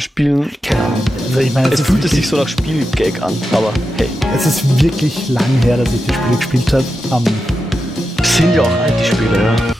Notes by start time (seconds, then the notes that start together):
0.72 A#2 F3 A#3, kick, open hi-hat
0.95 A#2 F3, open hi-hat
1.07 kick
1.18 A#2 F3, open hi-hat
1.41 A#2 F3, open hi-hat
1.64 A#2 F3, cross-stick, open hi-hat
1.88 A#2 F3, kick, open hi-hat
2.11 A#2 F3, kick, open hi-hat
2.35 A#2 F3, open hi-hat
2.58 A#2 F3, kick, open hi-hat
2.81 A#2 F3, open hi-hat
2.93 kick
3.04 A#2 F3, open hi-hat
3.28 A#2 F3, open hi-hat
3.42 snare
3.51 A#2 F3, snare, open hi-hat
3.75 A#2 F3, kick, open hi-hat
3.99 A#2 F3, kick, open hi-hat
4.21 F#3 G#3 C#4, kick, open hi-hat
4.45 F#3 G#3, open hi-hat
4.69 F#3 G#3, open hi-hat
4.80 kick
4.92 F#3 G#3, open hi-hat
5.16 F#3 G#3, open hi-hat
5.39 F#3 G#3, snare, open hi-hat
5.62 F#3 G#3, kick, open hi-hat
5.86 F#3 G#3, kick, open hi-hat
6.09 C#3 F3 G#3, kick
6.32 C#3 F3, open hi-hat
6.55 C#3 F3, open hi-hat
6.67 kick
6.79 C#3 F3, open hi-hat
7.03 C#3 F3, open hi-hat
7.25 C#3 F3, snare, open hi-hat
7.49 C#3 F3, kick, open hi-hat
7.72 C#3 F3, kick, open hi-hat
7.96 C#3 F3, open hi-hat
8.18 A#1 A#2 F5, kick, crash
8.41 D#5, ride
8.53 F2
8.64 F4, ride
8.88 A#1 A#3 C#5, ride
9.08 A#1 C#4 A#4, ride
9.12 snare
9.34 A#4, ride
9.47 A#2
9.58 F4, kick, ride
9.69 kick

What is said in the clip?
Spielen. Keine Ahnung. Also ich meine, es, es fühlt wirklich, sich so nach Spielgag an, aber hey. Es ist wirklich lang her, dass ich die Spiele gespielt habe. Um, sind ja auch alte Spiele, ja.